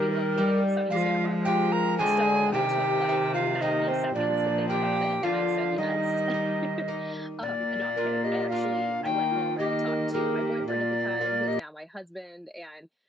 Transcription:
Already playing: lute D#3 D#4 G4, cello D#3, viola G3, recorder A#4
0.11 recorder A#4
0.38 lute G3 D#4 G4, cello G3
0.90 lute F3, cello F3, viola G#3, recorder G4 F5
0.96 recorder F4
1.45 lute G#3 C4 F4, recorder G4 G5
1.72 recorder A#4 A#5
1.98 cello D3, lute D3 G#3 C4 F4, viola G#3, recorder G#4 G#5
2.53 cello C3, lute C3, viola D#3, recorder G4 G5
3.09 lute C4 D#4
3.34 recorder F4 F5
3.60 viola D#3, lute C4 D#4, recorder D#4 D#5
3.88 recorder C4 C5
4.14 cello A#2, lute A#2, viola F3, recorder D4 D5
4.69 lute A#3 D4 F4, recorder G4 G5
5.23 lute D3 A#3 D4 F4, cello D3, viola F3, recorder F4 F5
5.78 lute D#3, cello D#3, viola G3, recorder D#4 D#5
6.33 lute A#3 D#4
6.88 lute A#3 D#4
7.42 cello A#2, lute A#2, viola A#3, recorder D5
7.96 lute A#3 D4 F4, recorder A#4
8.24 recorder G4 D#5
8.49 viola A#3, lute A#3 D4 F4, recorder F4 F5
8.78 recorder D4
9.04 cello D#3, lute D#3, viola A#3, recorder D#4 G5
9.32 recorder F4
9.58 viola A#3, lute A#3 D#4 G4, recorder G4 D#5
9.87 recorder A#4
10.13 viola A#3, lute A#3 D#4 G4, recorder G#4 A#4
10.40 recorder G4
10.67 cello A#2, lute A#2, viola A#3, recorder F4 D5
11.21 lute A#3 F4 A#4, recorder A#4
11.48 recorder G4 D#5

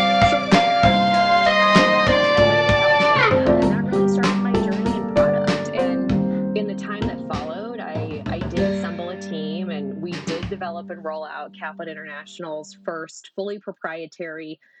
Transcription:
Already playing: upright piano F2 C3 G3 F4 C5, violin section D5 D6, lead electric guitar F5
0.21 lead electric guitar F5, kick, ride
0.52 lead electric guitar F5, snare, clap, ride
0.83 upright piano C2 G2 A#3 D#4 C5, violin section C5 C6, lead electric guitar F5, kick, open hi-hat, ride
1.14 hi-hat pedal, ride
1.45 lead electric guitar D#5, ride
1.75 upright piano A#3 D#4 C5, snare, clap, ride
2.07 upright piano A#3 D#4 C5, lead electric guitar D5, kick, ride
2.22 snare
2.37 upright piano D2 A2 A3 F4 D5, violin section A4 A5, kick, ride
2.69 kick, ride
3.00 snare
3.15 high tom
3.31 upright piano C4 C5, mid tom
3.45 upright piano A3 F4 D5, floor tom
3.62 upright piano G2 D3 A#3 A#4, kick, closed hi-hat
3.92 upright piano G3 G4, closed hi-hat
4.24 snare, clap, closed hi-hat
4.54 upright piano A3 A4, kick, closed hi-hat
4.71 snare
4.85 upright piano A#3 A#4, kick, closed hi-hat
5.16 upright piano G2 D3 A#3 D4 D5, kick, closed hi-hat
5.48 snare, clap, closed hi-hat
5.77 upright piano C4 C5, closed hi-hat
6.09 upright piano D#3 G3 A#3, kick
7.01 upright piano A#3 A#4, kick
7.33 kick, snare
7.95 mid tom
8.11 mid tom
8.26 floor tom
8.41 floor tom
8.55 upright piano G2 A#3 G4, kick, crash
8.60 upright piano D5
10.12 snare
10.27 snare
10.43 kick

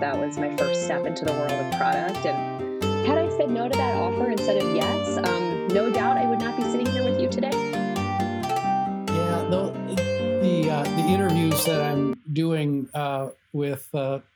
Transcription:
Already playing: nylon-string guitar A2 D4 F4 A4
0.14 nylon-string guitar D3
0.36 nylon-string guitar D4 F4 A4
0.58 nylon-string guitar F3, bouzouki C5
0.81 nylon-string guitar C4 F4 A4
1.03 nylon-string guitar C4 F4 A4
1.25 nylon-string guitar C3, bouzouki A4
1.47 nylon-string guitar C4 F4 A4, bouzouki F4
1.71 nylon-string guitar F3, bouzouki G4
1.92 nylon-string guitar C4 F4 A4, bouzouki F4
2.09 bouzouki A4
2.15 nylon-string guitar C3, bouzouki G4
2.37 nylon-string guitar C4 D#4 G4
2.58 nylon-string guitar C4 D#4 G4
2.81 nylon-string guitar G2, bouzouki A4
3.03 nylon-string guitar C4 D#4 G4
3.26 nylon-string guitar C3
3.48 nylon-string guitar C4 D#4 G4
3.71 nylon-string guitar G2, bouzouki A#4
3.94 nylon-string guitar A#3 D4 G4
4.16 nylon-string guitar A#3 D4 G4
4.37 nylon-string guitar D3, bouzouki C5
4.60 nylon-string guitar A#3 D4 G4, bouzouki D5
4.81 nylon-string guitar G2, bouzouki D5
5.06 nylon-string guitar A#3 D4 G4
5.26 nylon-string guitar D#3, bouzouki A#4
5.50 nylon-string guitar A#3 D#4 G4
5.70 nylon-string guitar A#3, bouzouki A4
5.74 nylon-string guitar D#4 G4
5.94 nylon-string guitar A#2, bouzouki G4
6.17 nylon-string guitar A#3 D#4 G4
6.40 nylon-string guitar D#3, bouzouki G4
6.61 nylon-string guitar A#3 D#4 G4, bouzouki A4
6.84 nylon-string guitar G2, bouzouki C5
7.07 nylon-string guitar G3 A#3 D4
7.29 nylon-string guitar G3 A#3 D4
7.52 nylon-string guitar D3, bouzouki A#4
7.73 nylon-string guitar G3 A#3 D4, bouzouki F4
7.96 nylon-string guitar G2, bouzouki G4
8.18 nylon-string guitar G3 A#3 D4, bouzouki F4
8.40 nylon-string guitar C3, bouzouki G4
8.49 bouzouki A4
8.56 bouzouki G4
8.63 nylon-string guitar G3 C4 D#4
8.85 nylon-string guitar G3 C4 D#4
9.08 nylon-string guitar G2, bouzouki A4
9.29 nylon-string guitar G3 C4 D#4
9.52 nylon-string guitar C3
9.73 nylon-string guitar G3 C4 D#4
9.96 nylon-string guitar G2, bouzouki C5
10.18 nylon-string guitar G3 A#3 D4
10.40 nylon-string guitar G3 A#3 D4
10.63 nylon-string guitar D3, bouzouki A#4
10.84 nylon-string guitar G3 A#3 D4, bouzouki G4
11.08 nylon-string guitar G2
11.29 nylon-string guitar G3 A#3 D4, bouzouki A4
11.51 nylon-string guitar D#3, bouzouki D5
11.59 bouzouki C5
11.65 bouzouki D5
11.74 nylon-string guitar A#3 D#4 G4
11.95 nylon-string guitar A#3 D#4 G4

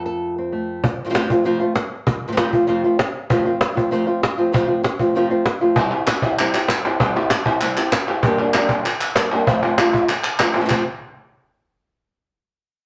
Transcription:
Already playing: nylon-string guitar F2 A3
0.06 nylon-string guitar A4
0.38 nylon-string guitar C4
0.52 nylon-string guitar A3
0.84 muted nylon-string guitar stroke, cajon bass
1.05 nylon-string guitar C3 F3 A3 C4 F4
1.10 nylon-string guitar C3 F3 A3 C4 F4
1.14 nylon-string guitar F2 C3 F3 A3 C4 F4, cajon slap
1.30 nylon-string guitar F3 A3 C4 F4, cajon bass
1.44 nylon-string guitar F2 C3 F3 A3 C4 F4, cajon slap
1.59 nylon-string guitar F3 A3 C4 F4, cajon slap
1.75 muted nylon-string guitar stroke, cajon slap
2.07 muted nylon-string guitar stroke, cajon bass
2.28 nylon-string guitar C3 F3 A3 C4 F4
2.32 nylon-string guitar C3 F3 A3 C4 F4
2.37 nylon-string guitar F2 C3 F3 A3 C4 F4, cajon slap
2.53 nylon-string guitar F3 A3 C4 F4, cajon bass
2.67 nylon-string guitar F2 C3 F3 A3 C4 F4, cajon slap
2.84 nylon-string guitar F3 A3 C4 F4
2.99 muted nylon-string guitar stroke, cajon slap
3.15 cajon slap
3.30 nylon-string guitar F2 C3 F3 A3 C4 F4, cajon bass
3.45 nylon-string guitar F3 A3 C4 F4
3.61 muted nylon-string guitar stroke, cajon slap
3.75 nylon-string guitar F3 A3 C4 F4, cajon bass
3.91 nylon-string guitar F2 C3 F3 A3 C4 F4, cajon slap
4.07 nylon-string guitar F3 A3 C4 F4
4.23 muted nylon-string guitar stroke, cajon slap
4.38 nylon-string guitar F3 A3 C4 F4, cajon slap
4.52 nylon-string guitar F2 C3 F3 A3 C4 F4, cajon bass
4.67 nylon-string guitar F3 A3 C4 F4
4.83 muted nylon-string guitar stroke, cajon slap
4.99 nylon-string guitar F3 A3 C4 F4, cajon bass
5.15 nylon-string guitar F2 C3 F3 A3 C4 F4, cajon slap
5.30 nylon-string guitar F3 A3 C4 F4, cajon slap
5.46 muted nylon-string guitar stroke, cajon slap
5.61 nylon-string guitar F3 A3 C4 F4
5.76 nylon-string guitar C3 G3 C4 E4 G4, cajon bass
5.91 nylon-string guitar C4 E4 G4
6.07 muted nylon-string guitar stroke, cajon slap, clap
6.22 nylon-string guitar C4 E4 G4, cajon bass, clap
6.39 nylon-string guitar C3 G3 C4 E4 G4, clap
6.54 nylon-string guitar C4 E4 G4, clap
6.68 muted nylon-string guitar stroke, cajon slap, clap
6.84 nylon-string guitar C4 E4 G4, cajon slap, clap
7.00 nylon-string guitar C3 G3 C4 E4 G4, cajon bass
7.16 nylon-string guitar C4 E4 G4
7.30 muted nylon-string guitar stroke, cajon slap, clap
7.46 nylon-string guitar C4 E4 G4, cajon bass, clap
7.61 nylon-string guitar C3 G3 C4 E4 G4, cajon slap, clap
7.77 nylon-string guitar C4 E4 G4, clap
7.92 muted nylon-string guitar stroke, cajon slap, clap
8.08 nylon-string guitar C4 E4 G4, cajon slap, clap
8.23 nylon-string guitar G2 D3 G3 A#3 D4 G4, cajon bass, clap
8.40 nylon-string guitar G3 A#3 D4 G4
8.54 nylon-string guitar A#3 D4 G4, cajon slap, clap
8.58 nylon-string guitar G3
8.69 cajon bass, clap
8.85 muted nylon-string guitar stroke, cajon slap, clap
9.01 clap
9.16 nylon-string guitar G3 A#3 D4 G4, cajon slap, clap
9.31 nylon-string guitar G3 A#3 D4 G4, cajon slap, clap
9.47 nylon-string guitar F2 C3 F3 A3 C4 F4, cajon bass
9.64 nylon-string guitar F3 A3 C4 F4
9.78 nylon-string guitar F3 A3 C4 F4, cajon slap, clap
9.94 cajon bass, clap
10.09 muted nylon-string guitar stroke, cajon slap, clap
10.24 clap
10.39 nylon-string guitar F3 A3 C4 F4, cajon slap, clap
10.54 nylon-string guitar C3 F3 A3 C4 F4, clap
10.60 nylon-string guitar C3 F3 A3 C4 F4
10.65 nylon-string guitar C3 F3 A3 C4 F4, clap
10.69 nylon-string guitar F2 C3 F3 A3 C4 F4, cajon bass

